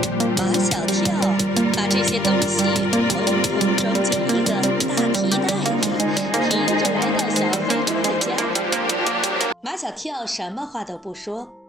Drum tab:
HH |xxxxxxxx|xxxxxxxx|xxxxxxxx|xxxxxxxx|
BD |o-o-o-o-|o-o-o-o-|o-o-o-o-|o-o-o-o-|

HH |xxxxxxxx|xxxxxxxx|xxxxxxxx|
BD |o-o-o-o-|o-o-o-o-|oooooooo|